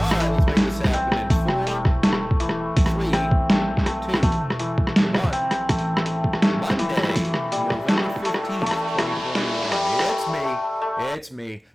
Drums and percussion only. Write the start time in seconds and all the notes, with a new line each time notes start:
0.11 cross-stick
0.20 closed hi-hat
0.39 kick
0.48 cross-stick
0.57 snare, closed hi-hat
0.85 kick, cross-stick, snare
0.94 closed hi-hat
1.12 cross-stick
1.30 kick, closed hi-hat
1.48 cross-stick
1.67 closed hi-hat
1.85 kick, cross-stick
2.03 snare, closed hi-hat
2.13 cross-stick
2.31 kick
2.40 closed hi-hat
2.49 cross-stick
2.76 kick, closed hi-hat
2.86 cross-stick, closed hi-hat
3.13 cross-stick, closed hi-hat
3.31 kick
3.50 cross-stick, snare, closed hi-hat
3.77 kick, snare
3.86 cross-stick, closed hi-hat
4.14 cross-stick
4.23 kick, closed hi-hat
4.32 closed hi-hat
4.50 cross-stick
4.59 closed hi-hat
4.78 kick
4.87 cross-stick
4.96 snare, closed hi-hat
5.14 cross-stick
5.24 kick
5.33 closed hi-hat
5.51 cross-stick, closed hi-hat
5.69 kick, cross-stick, closed hi-hat
5.79 closed hi-hat
5.97 cross-stick
6.06 closed hi-hat
6.24 kick
6.33 cross-stick
6.42 snare, closed hi-hat
6.70 kick, cross-stick, snare
6.79 closed hi-hat
6.97 cross-stick
7.03 cross-stick
7.10 cross-stick
7.16 kick, closed hi-hat
7.25 closed hi-hat
7.34 cross-stick
7.52 closed hi-hat
7.70 kick, cross-stick
7.89 snare, closed hi-hat
7.98 cross-stick
8.16 kick
8.25 closed hi-hat
8.34 cross-stick
8.62 kick
8.66 closed hi-hat
8.71 cross-stick, closed hi-hat
8.98 cross-stick, closed hi-hat
9.17 kick
9.35 cross-stick, snare, closed hi-hat
9.63 kick, snare
9.72 cross-stick, closed hi-hat
9.99 cross-stick